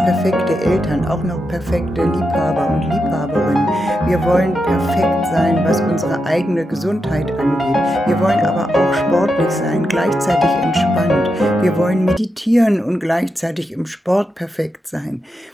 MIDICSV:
0, 0, Header, 1, 2, 480
1, 0, Start_track
1, 0, Key_signature, -5, "major"
1, 0, Tempo, 336134
1, 934, Time_signature, 4, 2, 24, 8
1, 17376, End_track
2, 0, Start_track
2, 0, Title_t, "Grand piano"
2, 0, Program_c, 0, 0
2, 0, Note_on_c, 0, 42, 66
2, 0, Note_on_c, 0, 58, 35
2, 0, Note_on_c, 0, 77, 82
2, 218, Note_off_c, 0, 77, 0
2, 236, Note_off_c, 0, 58, 0
2, 250, Note_on_c, 0, 75, 67
2, 366, Note_off_c, 0, 42, 0
2, 411, Note_off_c, 0, 75, 0
2, 459, Note_on_c, 0, 54, 40
2, 466, Note_on_c, 0, 58, 44
2, 469, Note_on_c, 0, 73, 80
2, 476, Note_on_c, 0, 66, 59
2, 477, Note_on_c, 0, 63, 36
2, 479, Note_on_c, 0, 70, 64
2, 722, Note_off_c, 0, 54, 0
2, 726, Note_off_c, 0, 58, 0
2, 734, Note_off_c, 0, 63, 0
2, 871, Note_off_c, 0, 73, 0
2, 912, Note_off_c, 0, 66, 0
2, 914, Note_off_c, 0, 70, 0
2, 927, Note_on_c, 0, 44, 50
2, 928, Note_on_c, 0, 32, 52
2, 934, Note_on_c, 0, 72, 61
2, 944, Note_on_c, 0, 63, 45
2, 946, Note_on_c, 0, 68, 49
2, 1314, Note_off_c, 0, 44, 0
2, 1315, Note_off_c, 0, 32, 0
2, 1417, Note_on_c, 0, 39, 50
2, 1418, Note_on_c, 0, 27, 52
2, 1776, Note_off_c, 0, 39, 0
2, 1777, Note_off_c, 0, 27, 0
2, 1915, Note_on_c, 0, 37, 41
2, 2268, Note_off_c, 0, 37, 0
2, 2379, Note_on_c, 0, 39, 52
2, 2384, Note_on_c, 0, 27, 58
2, 2419, Note_off_c, 0, 72, 0
2, 2629, Note_off_c, 0, 63, 0
2, 2629, Note_off_c, 0, 68, 0
2, 2738, Note_off_c, 0, 39, 0
2, 2741, Note_off_c, 0, 27, 0
2, 2837, Note_on_c, 0, 68, 67
2, 2841, Note_on_c, 0, 41, 57
2, 2863, Note_on_c, 0, 61, 46
2, 2869, Note_on_c, 0, 65, 48
2, 3105, Note_off_c, 0, 68, 0
2, 3144, Note_off_c, 0, 61, 0
2, 3147, Note_off_c, 0, 65, 0
2, 3160, Note_on_c, 0, 77, 55
2, 3255, Note_off_c, 0, 41, 0
2, 3308, Note_off_c, 0, 77, 0
2, 3335, Note_on_c, 0, 80, 65
2, 3337, Note_on_c, 0, 53, 34
2, 3340, Note_on_c, 0, 56, 36
2, 3346, Note_on_c, 0, 61, 35
2, 3351, Note_on_c, 0, 77, 53
2, 3353, Note_on_c, 0, 73, 58
2, 3595, Note_off_c, 0, 80, 0
2, 3601, Note_off_c, 0, 53, 0
2, 3603, Note_off_c, 0, 56, 0
2, 3607, Note_off_c, 0, 61, 0
2, 3629, Note_off_c, 0, 77, 0
2, 3630, Note_off_c, 0, 73, 0
2, 3657, Note_on_c, 0, 79, 72
2, 3661, Note_on_c, 0, 73, 51
2, 3681, Note_on_c, 0, 75, 54
2, 3822, Note_on_c, 0, 39, 56
2, 3860, Note_on_c, 0, 55, 34
2, 4070, Note_off_c, 0, 79, 0
2, 4111, Note_off_c, 0, 73, 0
2, 4112, Note_off_c, 0, 55, 0
2, 4122, Note_off_c, 0, 75, 0
2, 4147, Note_on_c, 0, 77, 72
2, 4227, Note_off_c, 0, 39, 0
2, 4309, Note_on_c, 0, 55, 42
2, 4313, Note_on_c, 0, 58, 35
2, 4329, Note_on_c, 0, 61, 41
2, 4570, Note_off_c, 0, 55, 0
2, 4572, Note_off_c, 0, 58, 0
2, 4584, Note_off_c, 0, 61, 0
2, 4613, Note_off_c, 0, 77, 0
2, 4695, Note_on_c, 0, 75, 58
2, 4779, Note_off_c, 0, 75, 0
2, 4780, Note_on_c, 0, 72, 73
2, 4784, Note_on_c, 0, 44, 65
2, 4786, Note_on_c, 0, 66, 61
2, 4788, Note_on_c, 0, 68, 62
2, 4805, Note_on_c, 0, 60, 41
2, 5039, Note_off_c, 0, 72, 0
2, 5062, Note_off_c, 0, 60, 0
2, 5066, Note_off_c, 0, 66, 0
2, 5067, Note_off_c, 0, 68, 0
2, 5078, Note_on_c, 0, 80, 84
2, 5189, Note_off_c, 0, 44, 0
2, 5228, Note_off_c, 0, 80, 0
2, 5238, Note_on_c, 0, 54, 44
2, 5248, Note_on_c, 0, 82, 84
2, 5252, Note_on_c, 0, 56, 41
2, 5253, Note_on_c, 0, 63, 51
2, 5508, Note_off_c, 0, 54, 0
2, 5512, Note_off_c, 0, 82, 0
2, 5517, Note_off_c, 0, 56, 0
2, 5518, Note_off_c, 0, 63, 0
2, 5533, Note_on_c, 0, 80, 76
2, 5551, Note_on_c, 0, 75, 68
2, 5558, Note_on_c, 0, 72, 57
2, 5715, Note_on_c, 0, 39, 64
2, 5966, Note_off_c, 0, 80, 0
2, 6016, Note_off_c, 0, 75, 0
2, 6020, Note_off_c, 0, 72, 0
2, 6027, Note_on_c, 0, 78, 79
2, 6133, Note_off_c, 0, 39, 0
2, 6190, Note_on_c, 0, 54, 45
2, 6202, Note_on_c, 0, 60, 63
2, 6207, Note_on_c, 0, 56, 38
2, 6436, Note_off_c, 0, 78, 0
2, 6462, Note_off_c, 0, 54, 0
2, 6471, Note_off_c, 0, 60, 0
2, 6474, Note_off_c, 0, 56, 0
2, 6501, Note_on_c, 0, 70, 87
2, 6659, Note_off_c, 0, 70, 0
2, 6665, Note_on_c, 0, 41, 71
2, 6666, Note_on_c, 0, 68, 75
2, 6682, Note_on_c, 0, 61, 55
2, 6684, Note_on_c, 0, 65, 60
2, 6940, Note_off_c, 0, 68, 0
2, 6974, Note_off_c, 0, 61, 0
2, 6975, Note_off_c, 0, 65, 0
2, 6980, Note_on_c, 0, 77, 77
2, 7088, Note_off_c, 0, 41, 0
2, 7138, Note_off_c, 0, 77, 0
2, 7167, Note_on_c, 0, 53, 45
2, 7171, Note_on_c, 0, 56, 39
2, 7174, Note_on_c, 0, 80, 74
2, 7181, Note_on_c, 0, 61, 44
2, 7184, Note_on_c, 0, 73, 72
2, 7184, Note_on_c, 0, 77, 72
2, 7435, Note_off_c, 0, 53, 0
2, 7437, Note_off_c, 0, 80, 0
2, 7438, Note_off_c, 0, 56, 0
2, 7445, Note_off_c, 0, 61, 0
2, 7465, Note_on_c, 0, 78, 80
2, 7466, Note_off_c, 0, 73, 0
2, 7467, Note_off_c, 0, 77, 0
2, 7622, Note_off_c, 0, 78, 0
2, 7659, Note_on_c, 0, 42, 66
2, 7660, Note_on_c, 0, 51, 36
2, 7664, Note_on_c, 0, 77, 75
2, 7665, Note_on_c, 0, 58, 38
2, 7679, Note_on_c, 0, 63, 32
2, 7923, Note_off_c, 0, 77, 0
2, 7924, Note_off_c, 0, 51, 0
2, 7928, Note_off_c, 0, 58, 0
2, 7938, Note_off_c, 0, 63, 0
2, 7947, Note_on_c, 0, 75, 78
2, 8068, Note_off_c, 0, 42, 0
2, 8103, Note_off_c, 0, 75, 0
2, 8111, Note_on_c, 0, 44, 62
2, 8119, Note_on_c, 0, 72, 75
2, 8125, Note_on_c, 0, 54, 39
2, 8127, Note_on_c, 0, 56, 33
2, 8134, Note_on_c, 0, 63, 40
2, 8139, Note_on_c, 0, 66, 61
2, 8140, Note_on_c, 0, 68, 57
2, 8144, Note_on_c, 0, 60, 47
2, 8389, Note_off_c, 0, 72, 0
2, 8393, Note_off_c, 0, 54, 0
2, 8395, Note_off_c, 0, 56, 0
2, 8400, Note_off_c, 0, 63, 0
2, 8407, Note_off_c, 0, 60, 0
2, 8425, Note_off_c, 0, 66, 0
2, 8425, Note_off_c, 0, 68, 0
2, 8436, Note_on_c, 0, 75, 64
2, 8532, Note_off_c, 0, 44, 0
2, 8589, Note_off_c, 0, 75, 0
2, 8607, Note_on_c, 0, 49, 50
2, 8611, Note_on_c, 0, 73, 55
2, 8633, Note_on_c, 0, 65, 41
2, 8637, Note_on_c, 0, 68, 43
2, 9021, Note_off_c, 0, 49, 0
2, 9089, Note_on_c, 0, 53, 31
2, 9101, Note_on_c, 0, 56, 27
2, 9107, Note_on_c, 0, 61, 37
2, 9357, Note_off_c, 0, 53, 0
2, 9365, Note_off_c, 0, 56, 0
2, 9369, Note_off_c, 0, 61, 0
2, 9578, Note_on_c, 0, 44, 41
2, 9841, Note_off_c, 0, 73, 0
2, 9988, Note_off_c, 0, 44, 0
2, 10011, Note_off_c, 0, 65, 0
2, 10013, Note_off_c, 0, 68, 0
2, 10046, Note_on_c, 0, 48, 50
2, 10049, Note_on_c, 0, 36, 50
2, 10355, Note_on_c, 0, 69, 60
2, 10437, Note_off_c, 0, 48, 0
2, 10439, Note_off_c, 0, 36, 0
2, 10508, Note_off_c, 0, 69, 0
2, 10548, Note_on_c, 0, 49, 67
2, 10551, Note_on_c, 0, 68, 72
2, 10565, Note_on_c, 0, 61, 64
2, 10570, Note_on_c, 0, 65, 57
2, 10808, Note_off_c, 0, 68, 0
2, 10840, Note_off_c, 0, 61, 0
2, 10842, Note_off_c, 0, 65, 0
2, 10850, Note_on_c, 0, 77, 85
2, 10954, Note_off_c, 0, 49, 0
2, 10997, Note_off_c, 0, 77, 0
2, 11047, Note_on_c, 0, 53, 42
2, 11057, Note_on_c, 0, 56, 37
2, 11057, Note_on_c, 0, 80, 89
2, 11067, Note_on_c, 0, 61, 53
2, 11071, Note_on_c, 0, 73, 65
2, 11082, Note_on_c, 0, 77, 61
2, 11302, Note_off_c, 0, 80, 0
2, 11305, Note_off_c, 0, 53, 0
2, 11311, Note_off_c, 0, 56, 0
2, 11319, Note_off_c, 0, 61, 0
2, 11333, Note_off_c, 0, 73, 0
2, 11339, Note_off_c, 0, 77, 0
2, 11343, Note_on_c, 0, 78, 83
2, 11360, Note_on_c, 0, 72, 65
2, 11365, Note_on_c, 0, 75, 55
2, 11515, Note_on_c, 0, 44, 72
2, 11553, Note_on_c, 0, 60, 50
2, 11757, Note_off_c, 0, 78, 0
2, 11803, Note_off_c, 0, 60, 0
2, 11805, Note_off_c, 0, 72, 0
2, 11808, Note_off_c, 0, 75, 0
2, 11839, Note_on_c, 0, 77, 89
2, 11918, Note_off_c, 0, 44, 0
2, 12012, Note_on_c, 0, 51, 47
2, 12025, Note_on_c, 0, 56, 48
2, 12025, Note_on_c, 0, 60, 52
2, 12268, Note_off_c, 0, 51, 0
2, 12277, Note_off_c, 0, 60, 0
2, 12278, Note_off_c, 0, 56, 0
2, 12302, Note_off_c, 0, 77, 0
2, 12409, Note_on_c, 0, 75, 75
2, 12479, Note_off_c, 0, 75, 0
2, 12482, Note_on_c, 0, 49, 63
2, 12485, Note_on_c, 0, 73, 96
2, 12499, Note_on_c, 0, 65, 67
2, 12502, Note_on_c, 0, 68, 81
2, 12747, Note_off_c, 0, 73, 0
2, 12780, Note_off_c, 0, 65, 0
2, 12781, Note_off_c, 0, 68, 0
2, 12803, Note_on_c, 0, 75, 95
2, 12882, Note_off_c, 0, 49, 0
2, 12933, Note_on_c, 0, 53, 45
2, 12942, Note_on_c, 0, 61, 49
2, 12947, Note_on_c, 0, 56, 46
2, 13017, Note_off_c, 0, 75, 0
2, 13039, Note_on_c, 0, 72, 74
2, 13200, Note_off_c, 0, 53, 0
2, 13206, Note_off_c, 0, 61, 0
2, 13209, Note_off_c, 0, 56, 0
2, 13226, Note_off_c, 0, 72, 0
2, 13257, Note_on_c, 0, 73, 90
2, 13395, Note_off_c, 0, 73, 0
2, 13399, Note_on_c, 0, 72, 74
2, 13401, Note_on_c, 0, 51, 76
2, 13414, Note_on_c, 0, 68, 58
2, 13421, Note_on_c, 0, 66, 62
2, 13816, Note_off_c, 0, 72, 0
2, 13818, Note_off_c, 0, 51, 0
2, 13864, Note_off_c, 0, 68, 0
2, 13867, Note_off_c, 0, 66, 0
2, 13894, Note_on_c, 0, 54, 56
2, 13914, Note_on_c, 0, 56, 51
2, 14160, Note_off_c, 0, 54, 0
2, 14174, Note_off_c, 0, 56, 0
2, 14187, Note_on_c, 0, 70, 79
2, 14343, Note_off_c, 0, 70, 0
2, 14378, Note_on_c, 0, 49, 71
2, 14385, Note_on_c, 0, 68, 74
2, 14389, Note_on_c, 0, 61, 68
2, 14402, Note_on_c, 0, 65, 60
2, 14643, Note_off_c, 0, 68, 0
2, 14670, Note_off_c, 0, 61, 0
2, 14676, Note_off_c, 0, 65, 0
2, 14704, Note_on_c, 0, 77, 104
2, 14787, Note_off_c, 0, 49, 0
2, 14844, Note_off_c, 0, 77, 0
2, 14866, Note_on_c, 0, 53, 48
2, 14867, Note_on_c, 0, 56, 42
2, 14875, Note_on_c, 0, 80, 103
2, 14888, Note_on_c, 0, 61, 51
2, 14888, Note_on_c, 0, 73, 78
2, 14894, Note_on_c, 0, 77, 72
2, 15128, Note_off_c, 0, 53, 0
2, 15129, Note_off_c, 0, 56, 0
2, 15129, Note_off_c, 0, 80, 0
2, 15144, Note_off_c, 0, 61, 0
2, 15160, Note_off_c, 0, 73, 0
2, 15163, Note_off_c, 0, 77, 0
2, 15172, Note_on_c, 0, 78, 85
2, 15317, Note_off_c, 0, 78, 0
2, 15353, Note_on_c, 0, 42, 74
2, 15363, Note_on_c, 0, 77, 89
2, 15375, Note_on_c, 0, 58, 50
2, 15613, Note_off_c, 0, 77, 0
2, 15629, Note_off_c, 0, 58, 0
2, 15663, Note_on_c, 0, 75, 95
2, 15754, Note_off_c, 0, 42, 0
2, 15803, Note_off_c, 0, 75, 0
2, 15849, Note_on_c, 0, 73, 86
2, 15850, Note_on_c, 0, 54, 47
2, 15856, Note_on_c, 0, 58, 47
2, 15859, Note_on_c, 0, 63, 61
2, 15863, Note_on_c, 0, 66, 70
2, 15870, Note_on_c, 0, 70, 76
2, 16105, Note_off_c, 0, 54, 0
2, 16109, Note_off_c, 0, 58, 0
2, 16112, Note_off_c, 0, 63, 0
2, 16243, Note_off_c, 0, 73, 0
2, 16277, Note_on_c, 0, 44, 76
2, 16277, Note_on_c, 0, 72, 85
2, 16288, Note_off_c, 0, 66, 0
2, 16292, Note_off_c, 0, 70, 0
2, 16307, Note_on_c, 0, 68, 67
2, 16312, Note_on_c, 0, 63, 58
2, 16313, Note_on_c, 0, 60, 45
2, 16573, Note_off_c, 0, 60, 0
2, 16693, Note_off_c, 0, 44, 0
2, 16792, Note_off_c, 0, 63, 0
2, 16798, Note_on_c, 0, 51, 38
2, 16805, Note_on_c, 0, 56, 39
2, 16814, Note_on_c, 0, 63, 47
2, 17056, Note_off_c, 0, 51, 0
2, 17061, Note_off_c, 0, 56, 0
2, 17067, Note_off_c, 0, 63, 0
2, 17101, Note_off_c, 0, 72, 0
2, 17204, Note_off_c, 0, 68, 0
2, 17246, Note_on_c, 0, 73, 81
2, 17247, Note_on_c, 0, 39, 55
2, 17376, Note_off_c, 0, 39, 0
2, 17376, Note_off_c, 0, 73, 0
2, 17376, End_track
0, 0, End_of_file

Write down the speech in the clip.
perfekte Eltern auch noch perfekte Liebhaber und Liebhaberinnen. Wir wollen perfekt sein, was unsere eigene Gesundheit angeht. Wir wollen aber auch sportlich sein, gleichzeitig entspannt. Wir wollen meditieren und gleichzeitig im Sport perfekt sein.